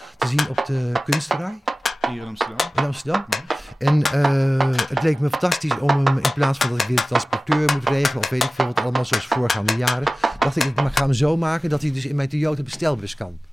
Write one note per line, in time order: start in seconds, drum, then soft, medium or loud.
0.39 clap medium
1.13 clap medium
1.31 clap soft
1.86 clap medium
2.04 clap soft
2.60 clap medium
2.78 clap medium
3.33 clap medium
3.51 clap soft
4.06 clap medium
4.25 clap soft
4.79 clap medium
4.97 clap soft
5.52 clap medium
5.71 clap soft
6.25 clap medium
6.43 clap soft
6.61 clap medium
6.80 clap medium
6.98 clap medium
7.16 clap medium
7.69 clap medium
7.87 clap soft
8.05 clap medium
8.24 clap medium
8.41 clap loud
8.60 clap medium
9.14 clap medium
9.32 clap soft
9.50 clap medium
9.69 clap loud
9.88 clap loud
10.07 clap medium
10.61 clap loud
10.79 clap soft
10.97 clap medium